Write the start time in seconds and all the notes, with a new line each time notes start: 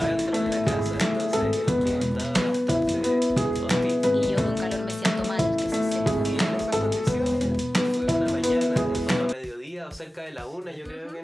Already playing: A3
0.00 A1 E4, closed hi-hat
0.19 closed hi-hat
0.33 A3, closed hi-hat
0.52 closed hi-hat
0.67 G#1 G#4, kick, closed hi-hat
0.86 closed hi-hat
1.00 A3, finger snap, snare, closed hi-hat
1.20 closed hi-hat
1.33 G#1 A4, closed hi-hat
1.53 closed hi-hat
1.68 E1 B3, kick, closed hi-hat
1.87 closed hi-hat
2.01 E1, closed hi-hat
2.20 closed hi-hat
2.35 B3, finger snap, snare, closed hi-hat
2.54 closed hi-hat
2.68 E4, kick, closed hi-hat
2.87 F#1, closed hi-hat
3.03 B3, closed hi-hat
3.22 closed hi-hat
3.36 E1 G#4, kick, closed hi-hat
3.56 closed hi-hat
3.69 B3, finger snap, snare, closed hi-hat
3.89 closed hi-hat
4.03 G#1 B4, closed hi-hat
4.23 closed hi-hat
4.37 A1 A3, kick, closed hi-hat
4.57 closed hi-hat
4.71 closed hi-hat
4.90 closed hi-hat
5.05 A3, finger snap, snare, closed hi-hat
5.24 snare, closed hi-hat
5.38 A1 E4, kick, closed hi-hat
5.58 closed hi-hat
5.72 A3, closed hi-hat
5.92 closed hi-hat
6.06 G#1 G#4, kick, closed hi-hat
6.25 closed hi-hat
6.39 A3, finger snap, snare, closed hi-hat
6.59 closed hi-hat
6.72 G#1 A4, closed hi-hat
6.92 closed hi-hat
7.07 E1 B3, kick, closed hi-hat
7.26 closed hi-hat
7.41 E1, closed hi-hat
7.59 closed hi-hat
7.75 B3, finger snap, snare, closed hi-hat
7.94 closed hi-hat
8.08 E4, kick, snare, closed hi-hat
8.26 F#1, closed hi-hat
8.43 B3, closed hi-hat
8.61 closed hi-hat
8.76 E1 G#4, kick, closed hi-hat
8.95 closed hi-hat
9.09 B3, finger snap, snare, closed hi-hat
9.29 closed hi-hat